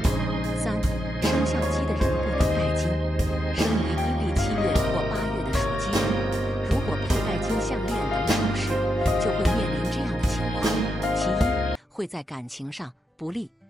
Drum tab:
HH |xxxxxx|xxxxxx|xxxxxx|xxxxxx|
SD |---o--|---o--|---o--|---o--|
BD |o-o--o|o-o--o|o-o--o|o----o|

HH |xxxxxx|
SD |---o--|
BD |o-o--o|